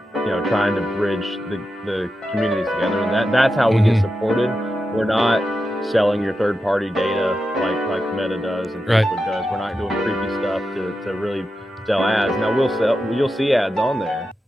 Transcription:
Already playing: A3 D4 F#4 B4
0.14 A3 D4 F#4 B4
0.44 G3 D4 F4 B4
2.22 E5
2.37 D5
2.51 C#5
2.67 B4
2.81 F#3 D4 E4 B4
2.87 G#3
4.29 G#3 D4 E4 B4
5.17 A3 D4 G4 B4
6.95 A#3 D#4 G4 C5
7.54 A3 C#4 F#4 B4
7.61 D4
9.03 A5
9.18 G5
9.32 F#5
9.90 G3 D4 F4 A#4
9.99 B4
11.98 G3 D4 F4 B4
12.27 A3 C#4 F#4 G4 B4
13.77 A5
14.06 F#5

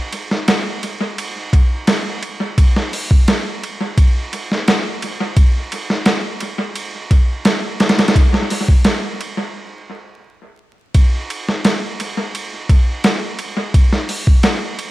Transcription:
0.13 ride
0.31 snare
0.48 snare, ride
0.83 ride
1.18 ride
1.53 kick, ride
1.87 snare, ride
2.23 ride
2.58 kick, ride
2.76 snare
2.93 open hi-hat
3.11 kick
3.28 snare, ride
3.64 ride
3.98 kick, ride
4.33 ride
4.52 snare
4.68 snare, ride
5.02 ride
5.37 kick, ride
5.72 ride
5.90 snare
6.06 snare, ride
6.40 ride
6.76 ride
7.11 kick, ride
7.45 snare, ride
7.80 snare, ride
7.89 snare, ride
7.99 snare, ride
8.08 snare, ride
8.16 kick, ride
8.34 snare
8.50 open hi-hat
8.68 kick
8.85 snare, ride
9.21 ride
10.94 kick, ride
11.30 ride
11.48 snare
11.65 snare, ride
12.00 ride
12.35 ride
12.69 kick, ride
13.04 snare, ride
13.39 ride
13.74 kick, ride
13.93 snare
14.09 open hi-hat
14.27 kick
14.43 snare, ride
14.79 ride

